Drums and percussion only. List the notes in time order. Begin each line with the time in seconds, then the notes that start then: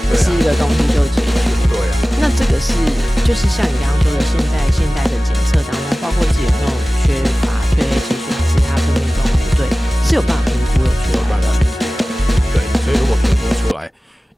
0.03 open hi-hat
0.13 snare
0.21 kick, open hi-hat
0.41 snare, open hi-hat
0.50 snare, open hi-hat
0.60 snare, open hi-hat
0.69 snare, open hi-hat
0.79 snare, open hi-hat
0.88 snare, open hi-hat
0.97 kick, open hi-hat
1.07 closed hi-hat
1.17 snare, open hi-hat
1.27 snare, open hi-hat
1.36 snare, open hi-hat
1.46 snare, open hi-hat
1.55 open hi-hat
1.65 kick
1.74 open hi-hat
1.92 open hi-hat
2.03 snare
2.11 snare, open hi-hat
2.22 snare
2.30 open hi-hat
2.41 snare
2.50 kick, open hi-hat
2.59 closed hi-hat
2.69 snare, open hi-hat
2.87 snare, open hi-hat
2.98 snare
3.08 open hi-hat
3.17 snare
3.25 kick, open hi-hat
3.44 kick, open hi-hat
3.63 snare, open hi-hat
3.74 snare
3.83 open hi-hat
4.01 kick, open hi-hat
4.11 closed hi-hat
4.20 snare, open hi-hat
4.39 snare, open hi-hat
4.59 open hi-hat
4.69 kick
4.78 kick, open hi-hat
4.97 open hi-hat
5.06 snare
5.35 open hi-hat
5.45 closed hi-hat
5.54 kick, open hi-hat
5.64 closed hi-hat
5.72 snare, open hi-hat
5.92 snare, open hi-hat
6.02 snare
6.10 open hi-hat
6.21 snare
6.30 kick, open hi-hat
6.48 kick, open hi-hat
6.67 snare, open hi-hat
6.77 snare
6.86 open hi-hat
7.05 kick, open hi-hat
7.16 closed hi-hat
7.25 snare, open hi-hat
7.43 snare, open hi-hat
7.62 open hi-hat
7.72 kick
7.81 snare, open hi-hat
7.91 snare, open hi-hat
7.96 snare, open hi-hat
8.01 open hi-hat
8.11 snare
8.19 open hi-hat
8.30 snare
8.39 open hi-hat
8.49 closed hi-hat
8.58 kick, open hi-hat
8.68 closed hi-hat
8.77 snare, open hi-hat
8.96 snare, open hi-hat
9.07 snare
9.15 open hi-hat
9.25 snare
9.34 kick, open hi-hat
9.52 kick, open hi-hat
9.71 snare, open hi-hat
9.81 snare
9.91 open hi-hat
10.10 kick, open hi-hat
10.20 closed hi-hat
10.28 snare, open hi-hat
10.47 snare, open hi-hat
10.66 open hi-hat
10.76 kick
10.86 kick, open hi-hat
11.04 open hi-hat
11.14 snare
11.42 open hi-hat
11.53 closed hi-hat
11.61 kick, open hi-hat
11.72 closed hi-hat
11.80 snare, open hi-hat
11.99 snare, open hi-hat
12.09 snare
12.18 open hi-hat
12.29 snare
12.37 kick, open hi-hat
12.56 kick, open hi-hat
12.75 snare, open hi-hat
12.86 snare
12.94 snare, open hi-hat
13.04 snare
13.13 open hi-hat
13.24 snare
13.32 kick, open hi-hat
13.51 snare, open hi-hat